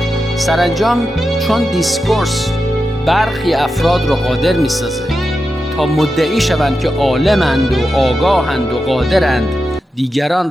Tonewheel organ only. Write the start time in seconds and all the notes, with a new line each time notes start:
Already playing: B3 C#4 G4 A4
5.10 C4 D4 E4 F#4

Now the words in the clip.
سرانجام چون دیسکورس برخی افراد را قادر می‌سازه تا مدعی شوند که عالمند و آگاهند و قادرند دیگران